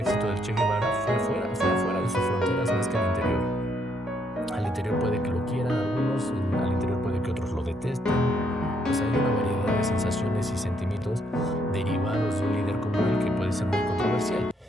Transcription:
<<
  \new Staff \with { instrumentName = "Grand piano" } { \time 3/4 \key b \major \tempo 4 = 113 << { r2. | r2. | r4. cis''8 dis''16 fis''16 gis''8 | \key e \major r2. |
r2. | r2. | r2. | r2. |
r2. | } \\ { dis''4 ais''8 cis''8 dis''4 | cis''4 b'8 ais'8 dis''8 cis''8 | b'2 r4 | b4. dis'8 cis'4 |
b2 r4 | gis4. cis'8 b4 | a2 r4 | b4 cis'8 dis'8 cis'4 |
dis'4. gis'8 fis'4 | } >> }
  \new Staff \with { instrumentName = "Grand piano" } { \clef bass \time 3/4 \key b \major << { gis'4 dis''8 e'8 gis'4 | fis'4 fis'8 cis'8 fis'8 e'8 | dis'2 r4 | \key e \major <dis gis>4. r8 gis4 |
<dis fis>2 r4 | <b, dis>4. r8 <dis gis>4 | <dis fis>2 r4 | <dis gis>4. r8 gis4 |
<fis a>4. r8 <a dis'>4 | } \\ { <gis,, gis,>2 <gis ais b>4 | <fis,, fis,>2 <fis gis ais>4 | <b,, b,>2 <ais b dis'>4 | <e,, e,>8 b,8 dis4. b,8 |
<b,, b,>8 fis8 b,4. fis8 | <e,, e,>8 b,8 dis4. b,8 | <b,, b,>8 fis8 b,4. fis8 | <e,, e,>8 b,8 dis4. b,8 |
<b,, b,>8 fis8 b,4. fis8 | } >> }
>>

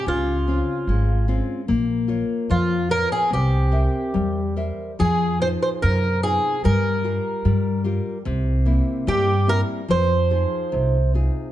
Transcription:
<<
  \new Staff \with { instrumentName = "Twelve-string acoustic guitar" } { \time 2/4 \key f \minor \tempo 4 = 73 f'4. r8 | r4 f'8 bes'16 aes'16 | g'4. r8 | aes'8 c''16 c''16 bes'8 aes'8 |
bes'4. r8 | r4 g'8 bes'8 | c''4. r8 | }
  \new Staff \with { instrumentName = "Nylon-string guitar" } { \time 2/4 \key f \minor des8 <c' des' f'>8 aes8 <c' des' f'>8 | bes8 <f' bes' des''>8 f8 <f' bes' des''>8 | c'8 <bes' c'' e''>8 g8 <bes' c'' e''>8 | f8 <ees' f' aes'>8 c8 <ees' f' aes'>8 |
g8 <f' g' bes'>8 g8 <f' g' bes'>8 | c8 <bes c' e'>8 g8 <bes c' e'>8 | f8 <ees' f' aes'>8 c8 <ees' f' aes'>8 | }
  \new Staff \with { instrumentName = "Upright bass" } { \clef bass \time 2/4 \key f \minor des,4 aes,,4 | bes,,4 f,4 | c,4 e,4 | f,4 ges,4 |
g,4 g,4 | c,4 g,4 | f,4 c,4 | }
>>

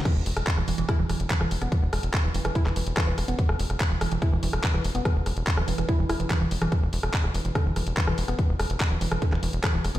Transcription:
<<
  \new Staff \with { instrumentName = "Synth arpeggio sound" } { \clef bass \time 4/4 \tempo 4 = 144 e16 r4 e16 e16 e16 e'16 e16 e16 r16 e16 e16 r16 b16 | e16 r4 e16 e16 e16 e'16 e16 e16 r16 e16 e16 r16 b16 | e16 r4 e16 e16 e16 e'16 e16 e16 r16 e16 e16 r16 b16 | e16 r4 e16 e16 e16 e'16 e16 e'16 e16 e16 e16 r16 e16 |
e16 r4 e16 e16 e16 d16 e16 e16 r16 e16 e16 r16 b16 | e16 r4 e16 e16 e16 d16 e16 e16 r16 e16 e16 r16 b16 | }
  \new Staff \with { instrumentName = "Analog synth bass" } { \clef bass \time 4/4 r16 e,,16 e,,16 e,,16 r16 e,,16 e,,16 e,,16 r16 e,,16 e,,16 e,,16 r16 e,,16 e,,16 e,,16 | r16 e,,16 e,,16 e,,16 r16 d,,16 e,,16 e,,16 r16 e,,16 e,,16 e,,16 r16 e,,16 e,,16 e,,16 | r16 e,,16 e,,16 e,,16 r16 e,,16 e,,16 e,,16 r16 e,,16 e,,16 e,,16 r16 e,,16 e,,16 e,,16 | r16 e,,16 e,,16 e,,16 r16 d,,16 e,,16 e,,16 r16 e,,16 e,,16 e,,16 r16 e,,16 e,,16 e,,16 |
r16 e,,16 e,,16 e,,16 r16 e,,16 e,,16 e,,16 r16 e,,16 e,,16 e,,16 r16 e,,16 e,,16 e,,16 | r16 e,,16 e,,16 e,,16 r16 d,,16 e,,16 e,,16 r16 e,,16 e,,16 e,,16 r16 e,,16 e,,16 e,,16 | }
  \new DrumStaff \with { instrumentName = "Drums" } \drummode { \time 4/4 <cymc hh bd ss>8 hho16 <hh ss>16 <hc hh bd>16 ss16 hho16 hh16 <hh bd ss>8 <hho ss>16 hh16 <hc hh bd>16 ss16 hho16 <hh ss>16 | <hh bd>8 <hho ss>16 hh16 <hc hh bd ss>8 hho16 <hh ss>16 <hh bd>16 <hc ss>16 hho16 hh16 <hc hh bd ss>8 <hho ss>16 hh16 | <hh bd>16 ss16 hho16 <hh ss>16 <hc hh bd>8 <hho ss>16 hh16 <hh bd ss>8 hho16 <hh ss>16 <hc hh bd>16 ss16 hho16 hh16 | <hh bd ss>8 <hho ss>16 hh16 <hc hh bd>16 ss16 hho16 <hh ss>16 <hh bd>8 <hho ss>16 hh16 <hc hh bd ss>8 hho16 <hh ss>16 |
<hh bd ss>8 hho16 <hh ss>16 <hc hh bd>16 ss16 hho16 hh16 <hh bd ss>8 <hho ss>16 hh16 <hc hh bd>16 ss16 hho16 <hh ss>16 | <hh bd>8 <hho ss>16 hh16 <hc hh bd ss>8 hho16 <hh ss>16 <hh bd>16 <hc ss>16 hho16 hh16 <hc hh bd ss>8 <hho ss>16 hh16 | }
>>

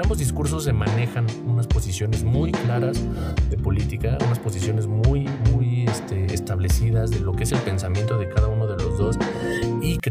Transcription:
<<
  \new Staff \with { instrumentName = "Soft synth lead" } { \time 4/4 \key bes \major \tempo 4 = 72 r1 | r1 | f'8 g'8 d''8 c''4 bes'4. | }
  \new Staff \with { instrumentName = "FM electric piano" } { \time 4/4 \key bes \major <g bes d' f'>2~ <g bes d' f'>8. <g bes d' f'>8 <g bes d' f'>16 <g bes d' f'>16 r16 | r4. <aes c' ees' f'>16 r4. r16 <g c' d' f'>8~ | <g c' d' f'>2~ <g c' d' f'>8. <g c' d' f'>8 <g c' d' f'>16 <g c' d' f'>16 r16 | }
  \new Staff \with { instrumentName = "Ambient pad" } { \time 4/4 \key bes \major <ees d' f' g'>1 | <c ees c'>1 | <d bes g'>1 | }
  \new Staff \with { instrumentName = "Fingered electric bass" } { \clef bass \time 4/4 \key bes \major ees,16 ees,16 r16 ees,16 r4. ees,16 ees,16 r8 bes,,16 ees,16 | des,16 des,16 r16 des,16 r4 des16 r16 des16 r4 r16 | bes,,16 bes,,16 r16 bes,,16 r4. bes,,16 bes,,16 r8 bes,16 bes,,16 | }
  \new DrumStaff \with { instrumentName = "Drums" } \drummode { \time 4/4 <hh bd>8 hh8 <hh sn>8 hh8 <hh bd>8 hh8 <hh sn>8 hh8 | <hh bd>8 hh8 <hh sn>8 hh8 <hh bd>16 sn16 <hh bd>8 <hh sn>8 hh8 | <hh bd>8 hh8 <hh sn>8 hh8 <hh bd>8 hh8 <hh sn>8 hh8 | }
>>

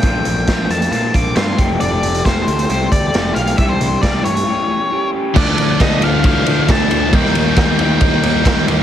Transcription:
<<
  \new Staff \with { instrumentName = "Lead electric guitar" } { \time 4/4 \key f \major \tempo 4 = 135 g''4. a''8 a''8 d'''8 c'''8. r16 | d''4 c''4 c''8 d''4 f''8 | e''16 c''8. d''8 des''2 r8 | \key d \phrygian d''4 ees''8 f''8 f''4 a''4 |
g''4. g''2 r8 | }
  \new Staff \with { instrumentName = "Clean electric guitar" } { \time 4/4 \key f \major <bes, d bes c' f'>4 <bes, d bes c' f'>4 <d bes c' f'>8 <bes c' f'>8 <d bes c' f'>8 <f a c' g'>8 | <f a c' g'>4 <f a c' g'>4 <f a c' g'>8 <a c' g'>8 <f a c' g'>8 <a c' g'>8 | <c e g d' g'>4 <c e g d' g'>4 <a, e g cis' g'>8 <g cis' g'>8 <e g cis' g'>8 <g cis' g'>8 | \key d \phrygian r1 |
r1 | }
  \new Staff \with { instrumentName = "Distorted electric guitar" } { \time 4/4 \key f \major r1 | r1 | r1 | \key d \phrygian <d f a d'>8 <f a d'>8 <d f a d'>8 <d f a d'>8 <d f a d'>8 <d f a d'>8 <d f a d'>8 <f a d'>8 |
<ees g bes ees'>8 <g bes ees'>8 <ees g bes ees'>8 <ees g bes ees'>8 <ees g bes ees'>8 <ees g bes ees'>8 <ees g bes ees'>8 <g bes ees'>8 | }
  \new Staff \with { instrumentName = "Overdriven electric guitar" } { \time 4/4 \key f \major r1 | r1 | r1 | \key d \phrygian <d f a d'>4 <d f a d'>8 <f a d'>4 <f a d'>8 <d f a d'>4 |
<ees g bes ees'>4 <ees g bes ees'>8 <g bes ees'>4 <g bes ees'>8 <ees g bes ees'>4 | }
  \new Staff \with { instrumentName = "Picked electric bass" } { \clef bass \time 4/4 \key f \major bes,,8 bes,,8 bes,,8 f,8 bes,8 bes,,8 g,8 f,,8 | f,,8 f,,8 f,,8 d,8 c,8 d,8 f,,8 b,,8 | c,8 c,8 c,8 g,8 r2 | \key d \phrygian d,8 d,8 d,8 d,8 d,8 d,8 d,8 d,8 |
ees,8 ees,8 ees,8 ees,8 ees,8 ees,8 ees,8 ees,8 | }
  \new DrumStaff \with { instrumentName = "Drums" } \drummode { \time 4/4 <hh bd>8 hh8 <hh bd sn>8 hh16 hh16 hh8 <hh bd>8 <hh sn>8 <hh bd>8 | hh8 hh16 hh16 <hh bd sn>8 hh16 hh16 hh8 <hh bd>8 <hh sn>8 hh16 hh16 | <hh bd>8 hh8 <hh bd sn>8 hh16 hh16 r4 r4 | <cymc bd>8 cymr8 <bd cymr sn>8 cymr8 <bd cymr>8 cymr8 <bd cymr sn>8 cymr8 |
<bd cymr>16 sn16 cymr8 <bd cymr sn>8 cymr8 <bd cymr>8 cymr8 <bd cymr sn>8 cymr8 | }
>>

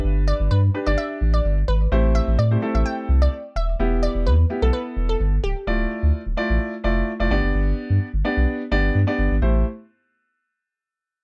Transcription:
<<
  \new Staff \with { instrumentName = "Synth pluck" } { \time 4/4 \key a \minor \tempo 4 = 128 r8 d''16 r16 b'16 r8 d''16 e''16 r8 d''16 r8 b'16 r16 | r8 e''16 r16 d''16 r8 e''16 g''16 r8 d''16 r8 e''16 r16 | r8 d''16 r16 b'16 r8 a'16 b'16 r8 a'16 r8 g'16 r16 | r1 |
r1 | r1 | }
  \new Staff \with { instrumentName = "Grand piano" } { \time 4/4 \key a \minor <d' g' b'>4 r8 <d' g' b'>16 <d' g' d''>4. r8. | <a c' e' g' c''>4 r16 <a c' e' g' c''>16 <a c' e' g' a'>4. r4 | <b e' g'>4~ <b e' g'>16 r16 <b e' g'>16 <b e' a'>4. r8. | <a e' f' d''>4~ <a e' f' d''>16 r16 <a e' f' d''>8. r16 <a e' f' d''>8 r16 <a e' f' d''>16 <b d' g' d''>8~ |
<b d' g' d''>4 r8 <b d' g' d''>8. r16 <b d' g' d''>8 r16 <b d' g' d''>8 r16 | <a e' g' c''>8 r2. r8 | }
  \new Staff \with { instrumentName = "Sub bass" } { \clef bass \time 4/4 \key a \minor g,,8. g,,16 g,8 r16 g,,16 r8 a,,8 g,,8 gis,,8 | a,,8. a,,16 a,8 r16 a,,16 r8 c,8 r8 dis,,8 | e,,8. e,,16 e,8 r16 b,,16 r8 e,,8 g,,8 cis,,16 r16 | d,,8 r16 d,16 r16 d,,16 r16 a,,16 r8 f,,8 r16 f,,16 g,,16 fis,,16 |
g,,8 r16 g,16 r16 g,,16 r16 b,,16 r8 g,,8 g,16 r16 g,,16 gis,,16 | a,,8 r2. r8 | }
>>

